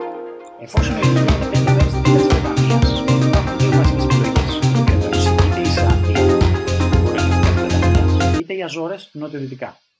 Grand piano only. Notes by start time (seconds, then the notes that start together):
0.77 D#3 C4 A#4 D5
2.06 D#3 C4 D4 G4
2.82 D#3 C4 A#4 D5
3.85 D#3 C4 D4 C5
4.87 F3 C4 D#4 G#4
6.15 F3 C4 D#4 G4
6.92 F3 C4 D#4 G#4
7.95 F3 C4 D#4 A#4